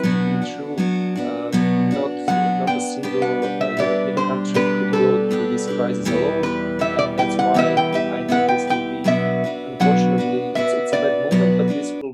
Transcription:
<<
  \new Staff \with { instrumentName = "Resonator guitar played with a steel bar" } { \time 4/4 \key b \phrygian \tempo 4 = 80 << { b'4~ b'16 r4. r16 fis''8 g''8~ | g''16 fis''8 e''16 d''8 c''8 b'8 a'4. | r8 b'8 e''16 d''16 g''16 fis''16 e''16 g''16 e''8 fis''16 g''8. | r1 | } \\ { r1 | r1 | r2. r8 g''8 | e''4 fis''4 e''8 d''4. | } >> }
  \new Staff \with { instrumentName = "Steel-string acoustic guitar" } { \time 4/4 \key b \phrygian <b, fis b d' fis'>8 <b d' fis'>8 <fis b d' fis'>8 <b d' fis'>8 <b, fis b d' fis'>8 <b d' fis'>8 <fis b d' fis'>8 <b d'>8 | <b d' g' b'>8 <d' g' b'>8 <b d' g' b'>8 <d' g'>8 <b d' g' b'>8 <d' g' b'>8 <b d' g' b'>8 <d' g' b'>8 | <e b e' g' b'>8 <e' g' b'>8 <b e' g' b'>8 <e' g' b'>8 <e b e' g' b'>8 <e' g' b'>8 <b e' g' b'>8 <e' g' b'>8 | <b, fis b d' fis' b'>8 <b d' fis' b'>8 <b, fis b d' fis' b'>8 <b d' fis' b'>8 <b d' fis' b'>8 <b d' fis' b'>8 <b, fis b d' fis' b'>8 <b d' fis' b'>8 | }
  \new Staff \with { instrumentName = "String section" } { \clef bass \time 4/4 \key b \phrygian r1 | <b, g d'>1 | <e, g>1 | r1 | }
>>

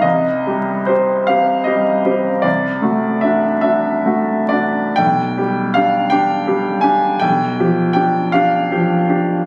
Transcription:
\new Staff \with { instrumentName = "Grand piano" } { \time 6/8 \key g \phrygian \tempo 4. = 52 << { ees''4 c''8 f''8 ees''4 | d''4 e''8 e''4 d''8 | g''4 f''8 g''4 aes''8 | g''4 g''8 f''8 r4 | } \\ { c,8 <g g'>8 <c' g'>8 <c' g'>8 <g g'>8 <c' g'>8 | c,8 <a fis'>8 <d' fis'>8 <d' fis'>8 <a fis'>8 <d' fis'>8 | b,,8 <g g'>8 <d' g'>8 <d' g'>8 <g g'>8 <d' g'>8 | b,,8 <f g'>8 <d' g'>8 <d' g'>8 <f g'>8 <d' g'>8 | } >> }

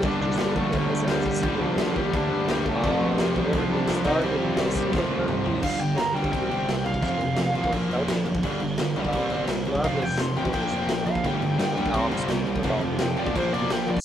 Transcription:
<<
  \new Staff \with { instrumentName = "Lead electric guitar" } { \time 4/4 \key g \minor \tempo 4 = 171 <d' d''>8 <d' d''>8 <d' d''>8 <a a'>4. <g g'>4 | <g g'>8 <f f'>4 <g g'>8 <d' d''>4 <g g'>8 <a a'>8~ | <a a'>4 <g g'>4 <f f'>8 <d' d''>4 <ees' ees''>8 | <g g'>2 r2 |
f''8 g''8 bes''8 g''8 g''4. f''8 | f''2 r2 | r1 | f''8 g''8 c'''8 g''8 g''4. f''8 |
g''2 r2 | r4 g''8 d''8 c''8 d''8 g''8 d''8 | }
  \new Staff \with { instrumentName = "Distorted electric guitar" } { \clef bass \time 4/4 \key g \minor <g, d g bes d'>1 | <g, d g bes d'>1 | <f a c' f'>2.~ <f a c' f'>8 <c ees g c' g'>8~ | <c ees g c' g'>2 <f a c' f'>2 |
<g, d g>8 <g, d>8 <g, d>8 <g, d g>8 <c g c'>8 <c g c'>8 <c g>8 <c g>8 | <f, c f>8 <f, c>8 <f, c>8 <f, c f>8 <bes, f bes>8 <bes, f bes>8 <bes, f>8 <bes, f>8 | <g, d g>8 <g, d>8 <g, d>8 <g, d g>8 <c g c'>8 <c g c'>8 <c g>8 <c g>8 | <f, c f>8 <f, c>8 <f, c>8 <f, c f>8 <bes, f bes>8 <bes, f bes>8 <bes, f>8 <bes, f>8 |
<g, d g>8 <g, d>8 <g, d>8 <g, d g>8 <c g c'>8 <c g c'>8 <c g>8 <c g>8 | <f, c f>8 <f, c>8 <f, c>8 <f, c f>8 <bes, f bes>8 <bes, f bes>8 <bes, f>8 <bes, f>8 | }
  \new Staff \with { instrumentName = "Overdriven electric guitar" } { \clef bass \time 4/4 \key g \minor <g, d g>4. <g, d g>4. <g, d g>4 | <g, d g>4. <g, d g>4. <g, d g>4 | <f, c f>4. <f, c f>4. <f, c f>8 <c g c'>8~ | <c g c'>4 <c g c'>4 <f, c f>4. <f, c f>8 |
<g, d g>8 <g, d>8 <g, d>8 <g, d g>8 <c g c'>8 <c g c'>8 <c g>8 <c g>8 | <f, c f>8 <f, c>8 <f, c>8 <f, c f>8 <bes, f bes>8 <bes, f bes>8 <bes, f>8 <bes, f>8 | <g, d g>8 <g, d>8 <g, d>8 <g, d g>8 <c g c'>8 <c g c'>8 <c g>8 <c g>8 | <f, c f>8 <f, c>8 <f, c>8 <f, c f>8 <bes, f bes>8 <bes, f bes>8 <bes, f>8 <bes, f>8 |
<g, d g>8 <g, d>8 <g, d>8 <g, d g>8 <c g c'>8 <c g c'>8 <c g>8 <c g>8 | <f, c f>8 <f, c>8 <f, c>8 <f, c f>8 <bes, f bes>8 <bes, f bes>8 <bes, f>8 <bes, f>8 | }
  \new Staff \with { instrumentName = "Overdriven electric guitar" } { \clef bass \time 4/4 \key g \minor <g, d g>2 <g, d g>2 | <g, d g>2 <g, d g>2 | <f, c f>2 <f, c f>4. <c g c'>8~ | <c g c'>4. <c g c'>8 <f, c f>2 |
r1 | r1 | r1 | r1 |
<g, d g>4. <g, d g>8 <c g c'>4. <c g c'>8 | <f, c f>4. <f, c f>8 <bes, f bes>4. <bes, f bes>8 | }
  \new Staff \with { instrumentName = "Picked electric bass" } { \clef bass \time 4/4 \key g \minor g,,8 c,8 g,,8 bes,,8 d,8 d,8 d,8 g,,8 | g,,8 c,8 g,,8 bes,,8 d,8 d,8 d,8 g,,8 | f,,8 bes,,8 f,,8 a,,8 c,8 c,8 c,8 c,8 | c,8 f,8 c,8 ees,8 f,,8 c,8 c,8 f,,8 |
g,,8 g,,8 g,,8 g,,8 c,8 g,,8 c,8 c,8 | f,,8 f,,8 f,,8 a,,8 bes,,8 f,,8 bes,,8 fis,,8 | g,,8 g,,8 g,,8 b,,8 c,8 g,,8 c,8 c,8 | f,,8 f,,8 f,,8 a,,8 bes,,8 f,,8 bes,,8 bes,,8 |
g,,8 g,,8 g,,8 d,8 c,8 g,,8 c,8 c,8 | f,,8 f,,8 f,,8 f,,8 bes,,8 f,,8 bes,,8 bes,,8 | }
  \new DrumStaff \with { instrumentName = "Drums" } \drummode { \time 4/4 <cymc bd>4 <cymc sn>8 bd8 <cymc bd>4 <cymc sn>8 bd8 | <cymc bd>4 <cymc sn>8 bd8 <cymc bd>4 <cymc sn>8 bd8 | <cymc bd>4 <cymc sn>8 bd8 <cymc bd>4 <cymc sn>8 <cymc bd>8 | cymc4 <cymc sn>8 bd8 <bd sn>4 toml8 tomfh8 |
<cymc bd>8 cymc8 <cymc sn>8 cymc16 bd16 <cymc bd>8 cymc8 <cymc sn>8 cymc16 bd16 | <cymc bd>8 cymc8 <cymc sn>8 cymc16 bd16 <cymc bd>8 cymc8 <cymc sn>8 cymc16 bd16 | <cymc bd>8 cymc8 <cymc sn>8 cymc16 bd16 <cymc bd>8 cymc8 <cymc sn>8 cymc16 bd16 | <cymc bd>8 cymc8 <cymc sn>8 cymc16 bd16 <cymc bd>8 cymc8 <cymc sn>8 cymc16 bd16 |
<cymc bd>8 cymc8 <cymc sn>8 cymc16 bd16 <cymc bd>8 cymc8 <cymc sn>8 cymc16 bd16 | <cymc bd>8 cymc8 <cymc sn>8 cymc16 bd16 <cymc bd>8 cymc8 <cymc sn>8 cymc16 bd16 | }
>>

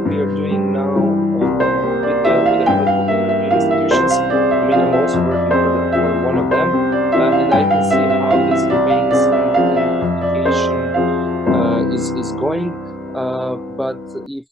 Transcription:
\new Staff \with { instrumentName = "Upright piano" } { \time 3/4 \key c \major \tempo 4 = 142 << { c''2 r4 | r8 c''4 d''8 e''8 f''8 | g''8 f''8 e''8 e''8 f''8 e''8 | c''8 f''8 d''8 e''8 f''8 e''8~ |
e''8 d''8 c''4 e''4 | r8 c''4 d''8 e''8 f''8 | g''8 f''8 e''8 e''8 f''8 e''8 | d''8 f''8 d''8 e''8 f''8 e''8~ |
e''8 d''8 c''4 f''4 | <c, g, e g c' e' c''>2.~ | <c, g, e g c' e' c''>2. | } \\ { g,4 <g g'>4 <e g g'>4 | c,4 <bes g'>4 <e bes g'>4 | g,4 <bes g'>4 <e bes g'>4 | c,4 <c' aes'>4 <f c' aes'>4 |
f,4 <c' aes'>4 <f c' aes'>4 | c,4 <c' g'>4 <e c' g'>4 | g,4 <c' g'>4 <e c' g'>4 | c,4 <c' aes'>4 <f c' aes'>4 |
f,4 <c' aes'>4 <f c' aes'>4 | r2. | r2. | } >> }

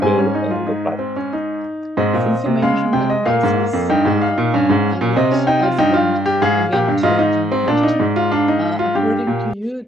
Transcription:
<<
  \new Staff \with { instrumentName = "Grand piano" } { \time 3/4 \key aes \major \tempo 4 = 94 << { aes''2~ aes''8 r8 | ees''4 f''8 g''16 ees''16 f''4 | g''8 f''4. ees''8 g''8 | g''4 f''4 ees''4 |
d''4 f''2 | } \\ { c'16 des'16 ees'16 f'16 ees'8 c'16 des'16 ees'4 | c'4 aes4 bes4 | ees'4 des'4 c'16 des'16 ees'16 f'16 | ees'16 f'8 g'16 aes'8 g'8 f'16 ees'8 c'16 |
d'16 ees'8 f'16 d'16 ees'8 f'16 g'4 | } >> }
  \new Staff \with { instrumentName = "Grand piano" } { \clef bass \time 3/4 \key aes \major aes,2~ aes,8 r8 | aes,16 bes,8 c16 des8 c8 bes,16 aes,8 f,16 | g,16 aes,8 bes,16 g,16 aes,8 bes,16 c4 | g,4 aes,8 bes,16 g,16 aes,4 |
bes,8 aes,4. g,8 bes,8 | }
>>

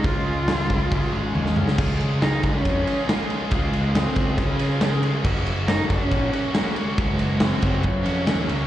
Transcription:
<<
  \new Staff \with { instrumentName = "Clean electric guitar" } { \time 4/4 \key des \major \tempo 4 = 138 <des aes des' aes'>8 aes8 f'8 des'8 aes'8 des'8 aes8 des'8 | r1 | r1 | r1 |
r1 | }
  \new Staff \with { instrumentName = "Distorted electric guitar" } { \time 4/4 \key des \major <des aes des'>8 <des aes des'>8 <des aes des'>8 <des aes des'>8 <des aes des'>8 <des aes des'>8 <des aes des'>8 <des aes des'>8 | <des aes des' f' aes'>4 <aes des' f' aes'>4. <des' f' aes'>8 <des aes des' f' aes'>8 <des' f' aes'>8 | <des aes des' f' aes'>4 <aes des' f' aes'>4. <des' f' aes'>8 <des aes des' f' aes'>8 <des' f' aes'>8 | <ges, des ges bes des' ges'>4 <ges bes des' ges'>4. <ges bes des' ges'>8 <ges, des ges bes des' ges'>8 <ges bes des' ges'>8 |
<ges, des ges bes des' ges'>4 <ges bes des' ges'>4. <ges bes des' ges'>8 <ges, des ges bes des' ges'>8 <ges bes des' ges'>8 | }
  \new Staff \with { instrumentName = "Cello" } { \time 4/4 \key des \major f'2.~ f'8 r8 | r4 ees'8 des'4. bes8 aes8 | aes4 c'4 des'4. r8 | r4 ees'8 des'4. bes8 aes8 |
aes4 c'4 des'4. r8 | }
  \new Staff \with { instrumentName = "Picked electric bass" } { \clef bass \time 4/4 \key des \major des,2 des,8 aes,,8 ees,8 des,8 | des,4. des,8 f,8 r4. | des,4. des,8 des2 | ges,,4. ges,,8 bes,,8 r4. |
ges,,4. ges,,8 ges,8 f,8 ees,8 des,8 | }
  \new DrumStaff \with { instrumentName = "Drums" } \drummode { \time 4/4 <hho bd>4 <hho sn>8 bd8 <hho bd>4 tommh16 sn16 toml16 sn16 | <cymc bd>8 cymr8 <cymr sn>8 <bd cymr>8 <bd cymr>8 cymr8 <cymr sn>8 cymr8 | <bd cymr>8 cymr8 <cymr sn>8 <bd cymr>8 <bd cymr>8 cymr8 <cymr sn>8 cymr8 | <cymc bd>8 cymr8 <cymr sn>8 <bd cymr>8 <bd cymr>8 cymr8 <cymr sn>8 cymr8 |
<bd cymr>8 cymr8 <cymr sn>8 <bd cymr>8 <bd cymr>8 cymr8 <cymr sn>8 cymr8 | }
>>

